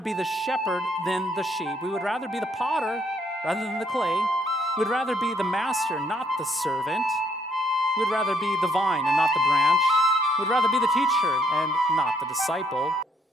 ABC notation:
X:1
M:3/4
L:1/8
Q:1/4=98
K:Am
V:1 name="Flute"
a2 c' b a g | f g a g f2 | c'2 e' d' c' b | a b c' b a z |
[K:C] c'2 d' c' b a | c'2 e' d' c' b | d' c' b a g b |]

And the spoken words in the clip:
be the shepherd than the sheep. We would rather be the potter rather than the clay. We'd rather be the master, not the servant. We'd rather be the vine and not the branch. We'd rather be the teacher and not the disciple.